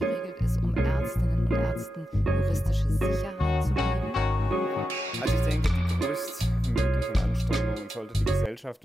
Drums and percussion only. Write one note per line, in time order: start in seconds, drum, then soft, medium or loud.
4.90 crash medium
5.14 closed hi-hat medium
5.27 closed hi-hat medium
5.51 closed hi-hat medium
5.64 kick loud
5.64 cross-stick loud
5.64 closed hi-hat medium
5.89 closed hi-hat medium
6.02 closed hi-hat medium
6.28 closed hi-hat medium
6.41 closed hi-hat medium
6.64 closed hi-hat soft
6.78 closed hi-hat medium
7.02 closed hi-hat soft
7.15 kick loud
7.15 cross-stick medium
7.15 closed hi-hat medium
7.40 closed hi-hat medium
7.53 cross-stick medium
7.53 closed hi-hat medium
7.77 closed hi-hat soft
7.90 closed hi-hat medium
8.15 closed hi-hat medium
8.27 closed hi-hat medium